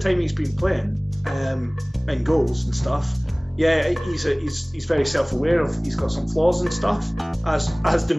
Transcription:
0, 0, Header, 1, 3, 480
1, 0, Start_track
1, 0, Tempo, 674157
1, 1383, Time_signature, 4, 2, 24, 8
1, 5760, End_track
2, 0, Start_track
2, 0, Title_t, "Fingered electric bass"
2, 0, Program_c, 0, 33
2, 0, Note_on_c, 0, 31, 78
2, 1363, Note_off_c, 0, 31, 0
2, 1384, Note_on_c, 0, 35, 96
2, 2342, Note_off_c, 0, 35, 0
2, 2342, Note_on_c, 0, 29, 76
2, 3763, Note_off_c, 0, 29, 0
2, 3784, Note_on_c, 0, 33, 82
2, 5122, Note_off_c, 0, 33, 0
2, 5122, Note_on_c, 0, 40, 83
2, 5211, Note_off_c, 0, 40, 0
2, 5221, Note_on_c, 0, 33, 95
2, 5760, Note_off_c, 0, 33, 0
2, 5760, End_track
3, 0, Start_track
3, 0, Title_t, "Drums"
3, 321, Note_on_c, 9, 69, 49
3, 392, Note_off_c, 9, 69, 0
3, 422, Note_on_c, 9, 36, 97
3, 422, Note_on_c, 9, 69, 36
3, 493, Note_off_c, 9, 36, 0
3, 493, Note_off_c, 9, 69, 0
3, 801, Note_on_c, 9, 69, 48
3, 872, Note_off_c, 9, 69, 0
3, 901, Note_on_c, 9, 37, 86
3, 901, Note_on_c, 9, 69, 36
3, 972, Note_off_c, 9, 37, 0
3, 972, Note_off_c, 9, 69, 0
3, 1281, Note_on_c, 9, 69, 46
3, 1352, Note_off_c, 9, 69, 0
3, 1383, Note_on_c, 9, 69, 40
3, 1454, Note_off_c, 9, 69, 0
3, 1624, Note_on_c, 9, 64, 75
3, 1695, Note_off_c, 9, 64, 0
3, 1762, Note_on_c, 9, 69, 51
3, 1833, Note_off_c, 9, 69, 0
3, 1863, Note_on_c, 9, 69, 39
3, 1935, Note_off_c, 9, 69, 0
3, 2001, Note_on_c, 9, 64, 63
3, 2072, Note_off_c, 9, 64, 0
3, 2240, Note_on_c, 9, 69, 49
3, 2311, Note_off_c, 9, 69, 0
3, 2341, Note_on_c, 9, 36, 96
3, 2342, Note_on_c, 9, 69, 39
3, 2413, Note_off_c, 9, 36, 0
3, 2413, Note_off_c, 9, 69, 0
3, 2721, Note_on_c, 9, 69, 50
3, 2792, Note_off_c, 9, 69, 0
3, 2822, Note_on_c, 9, 37, 83
3, 2822, Note_on_c, 9, 69, 39
3, 2893, Note_off_c, 9, 37, 0
3, 2893, Note_off_c, 9, 69, 0
3, 3201, Note_on_c, 9, 69, 49
3, 3272, Note_off_c, 9, 69, 0
3, 3301, Note_on_c, 9, 69, 40
3, 3372, Note_off_c, 9, 69, 0
3, 3542, Note_on_c, 9, 64, 80
3, 3613, Note_off_c, 9, 64, 0
3, 3680, Note_on_c, 9, 69, 55
3, 3752, Note_off_c, 9, 69, 0
3, 3783, Note_on_c, 9, 69, 39
3, 3854, Note_off_c, 9, 69, 0
3, 3922, Note_on_c, 9, 64, 65
3, 3994, Note_off_c, 9, 64, 0
3, 4162, Note_on_c, 9, 69, 51
3, 4233, Note_off_c, 9, 69, 0
3, 4262, Note_on_c, 9, 36, 101
3, 4264, Note_on_c, 9, 69, 42
3, 4333, Note_off_c, 9, 36, 0
3, 4335, Note_off_c, 9, 69, 0
3, 4643, Note_on_c, 9, 69, 53
3, 4714, Note_off_c, 9, 69, 0
3, 4744, Note_on_c, 9, 37, 85
3, 4744, Note_on_c, 9, 69, 41
3, 4816, Note_off_c, 9, 37, 0
3, 4816, Note_off_c, 9, 69, 0
3, 5123, Note_on_c, 9, 69, 50
3, 5194, Note_off_c, 9, 69, 0
3, 5223, Note_on_c, 9, 69, 43
3, 5294, Note_off_c, 9, 69, 0
3, 5461, Note_on_c, 9, 64, 81
3, 5533, Note_off_c, 9, 64, 0
3, 5601, Note_on_c, 9, 69, 56
3, 5672, Note_off_c, 9, 69, 0
3, 5701, Note_on_c, 9, 69, 42
3, 5760, Note_off_c, 9, 69, 0
3, 5760, End_track
0, 0, End_of_file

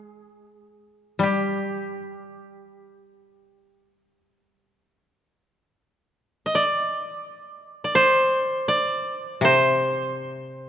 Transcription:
0, 0, Header, 1, 3, 480
1, 0, Start_track
1, 0, Tempo, 500000
1, 10255, End_track
2, 0, Start_track
2, 0, Title_t, "Koto"
2, 0, Program_c, 0, 107
2, 0, Note_on_c, 0, 68, 57
2, 1121, Note_off_c, 0, 68, 0
2, 1184, Note_on_c, 0, 67, 55
2, 3711, Note_off_c, 0, 67, 0
2, 6201, Note_on_c, 0, 75, 55
2, 6287, Note_on_c, 0, 74, 84
2, 6345, Note_off_c, 0, 75, 0
2, 7525, Note_off_c, 0, 74, 0
2, 7529, Note_on_c, 0, 74, 61
2, 7633, Note_on_c, 0, 72, 85
2, 8331, Note_off_c, 0, 74, 0
2, 8335, Note_on_c, 0, 74, 84
2, 9064, Note_off_c, 0, 72, 0
2, 9068, Note_on_c, 0, 72, 84
2, 9872, Note_off_c, 0, 74, 0
2, 10255, Note_off_c, 0, 72, 0
2, 10255, End_track
3, 0, Start_track
3, 0, Title_t, "Koto"
3, 0, Program_c, 1, 107
3, 0, Note_on_c, 1, 56, 40
3, 1144, Note_on_c, 1, 55, 46
3, 1679, Note_off_c, 1, 56, 0
3, 4160, Note_off_c, 1, 55, 0
3, 9034, Note_on_c, 1, 48, 58
3, 10255, Note_off_c, 1, 48, 0
3, 10255, End_track
0, 0, End_of_file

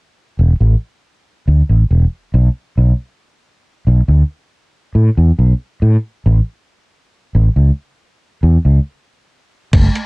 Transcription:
0, 0, Header, 1, 3, 480
1, 0, Start_track
1, 0, Tempo, 869565
1, 1533, Time_signature, 4, 2, 24, 8
1, 5550, End_track
2, 0, Start_track
2, 0, Title_t, "Fretless electric bass"
2, 0, Program_c, 0, 35
2, 215, Note_on_c, 0, 28, 83
2, 287, Note_off_c, 0, 28, 0
2, 334, Note_on_c, 0, 33, 80
2, 409, Note_off_c, 0, 33, 0
2, 814, Note_on_c, 0, 38, 79
2, 889, Note_off_c, 0, 38, 0
2, 934, Note_on_c, 0, 33, 76
2, 1007, Note_off_c, 0, 33, 0
2, 1052, Note_on_c, 0, 28, 82
2, 1128, Note_off_c, 0, 28, 0
2, 1291, Note_on_c, 0, 35, 89
2, 1368, Note_off_c, 0, 35, 0
2, 1531, Note_on_c, 0, 35, 92
2, 1608, Note_off_c, 0, 35, 0
2, 2136, Note_on_c, 0, 35, 85
2, 2208, Note_off_c, 0, 35, 0
2, 2254, Note_on_c, 0, 38, 85
2, 2329, Note_off_c, 0, 38, 0
2, 2732, Note_on_c, 0, 45, 81
2, 2808, Note_off_c, 0, 45, 0
2, 2856, Note_on_c, 0, 40, 76
2, 2928, Note_off_c, 0, 40, 0
2, 2973, Note_on_c, 0, 35, 84
2, 3049, Note_off_c, 0, 35, 0
2, 3213, Note_on_c, 0, 45, 94
2, 3289, Note_off_c, 0, 45, 0
2, 3455, Note_on_c, 0, 33, 92
2, 3530, Note_off_c, 0, 33, 0
2, 4056, Note_on_c, 0, 33, 86
2, 4128, Note_off_c, 0, 33, 0
2, 4173, Note_on_c, 0, 37, 86
2, 4249, Note_off_c, 0, 37, 0
2, 4653, Note_on_c, 0, 40, 82
2, 4729, Note_off_c, 0, 40, 0
2, 4774, Note_on_c, 0, 37, 77
2, 4847, Note_off_c, 0, 37, 0
2, 5373, Note_on_c, 0, 30, 99
2, 5449, Note_off_c, 0, 30, 0
2, 5550, End_track
3, 0, Start_track
3, 0, Title_t, "Drums"
3, 5372, Note_on_c, 9, 42, 69
3, 5372, Note_on_c, 9, 49, 102
3, 5372, Note_on_c, 9, 63, 28
3, 5373, Note_on_c, 9, 36, 118
3, 5427, Note_off_c, 9, 42, 0
3, 5427, Note_off_c, 9, 49, 0
3, 5427, Note_off_c, 9, 63, 0
3, 5428, Note_off_c, 9, 36, 0
3, 5495, Note_on_c, 9, 42, 38
3, 5550, Note_off_c, 9, 42, 0
3, 5550, End_track
0, 0, End_of_file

